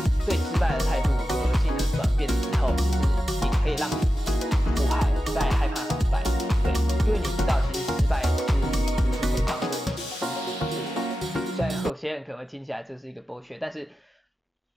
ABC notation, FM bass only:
X:1
M:4/4
L:1/16
Q:"Swing 16ths" 1/4=121
K:F#
V:1 name="FM bass" clef=bass
B,,,2 D,, z2 F,,, F,,,4 B,,, B,,, z2 F,,, z | F,,,2 A,,, z2 C,, C,,4 F,,, F,,, z4 | =E,,,2 G,,, z2 B,,, B,,,4 E,,, E,,, z4 | F,,,2 A,,, z2 C,, C,,4 F,,, F,,, z4 |
B,,,2 D,, z2 F,,, F,,,4 F,,, F,,, z4 | z16 |]